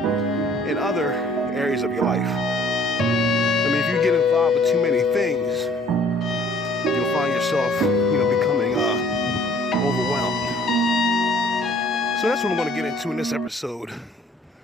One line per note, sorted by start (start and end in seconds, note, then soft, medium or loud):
0.00 1.98 G#2 medium
0.00 0.99 B4 medium
0.00 1.97 D#5 medium
0.04 2.02 B3 medium
0.04 2.01 F#4 medium
0.04 1.53 G#4 medium
0.37 0.90 D#3 soft
0.70 1.23 D#4 soft
1.03 1.56 B4 soft
1.37 1.89 D#5 soft
1.70 2.02 F#4 soft
2.01 3.92 B1 medium
2.01 5.85 F#4 medium
2.01 7.77 D#5 medium
2.35 3.01 D#5 medium
2.99 5.89 A#2 medium
2.99 3.94 C#5 loud
3.95 5.53 B4 medium
5.88 7.76 A#1 medium
5.88 7.81 G4 medium
6.23 6.87 D#5 medium
6.84 7.76 D#4 medium
6.84 7.77 G4 medium
6.84 7.83 C#5 medium
7.80 9.69 G#2 medium
7.80 9.72 B3 medium
7.80 13.48 F#4 medium
7.80 8.76 B4 loud
7.80 13.48 D#5 medium
8.75 9.69 D#4 medium
8.75 9.69 F#4 medium
8.75 9.74 D#5 medium
9.72 11.59 B1 medium
9.72 13.48 A#3 medium
9.72 10.70 B5 loud
10.68 13.48 A#3 medium
10.68 11.63 A#5 loud
11.64 12.59 G#5 loud
12.58 12.90 F#5 medium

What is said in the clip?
in other areas of your life. I mean, if you get involved with too many things, you'll find yourself, you know, becoming uh, overwhelmed. So that's what I'm going to get into in this episode.